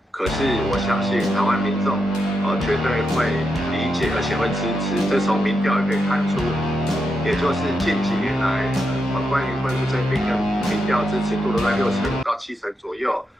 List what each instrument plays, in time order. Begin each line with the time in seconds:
0.26 picked electric bass D1, distorted electric guitar D2, kick, crash
0.73 picked electric bass G1, distorted electric guitar G2, kick
1.20 snare, crash
2.15 crash
2.59 picked electric bass D#1, distorted electric guitar D#2, kick
3.08 snare, crash
3.54 picked electric bass F1, distorted electric guitar F2, kick
4.01 picked electric bass D1, distorted electric guitar D2, kick, crash
4.29 snare
4.49 picked electric bass G1, distorted electric guitar G2
4.97 snare, crash
5.92 crash
6.36 picked electric bass D#1, distorted electric guitar D#2, kick
6.87 snare, crash
7.31 picked electric bass F1, distorted electric guitar F2, kick
7.79 picked electric bass G1, distorted electric guitar G2, kick, crash
8.06 snare
8.25 picked electric bass C2, distorted electric guitar C3
8.74 snare, crash
9.69 crash
10.15 picked electric bass G#1, distorted electric guitar G#2, kick
10.62 picked electric bass G#1, distorted electric guitar G#2, snare, crash
11.57 picked electric bass G1, distorted electric guitar G2, kick, crash
11.84 snare
12.04 picked electric bass C2, distorted electric guitar C3, kick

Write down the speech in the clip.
可是我相信台湾民众，呃，绝对会理解，而且会支持。这从民调也可以看出。也就是近几年来，呃，关于恢复征兵的民调支持度都在六成五到七成左右。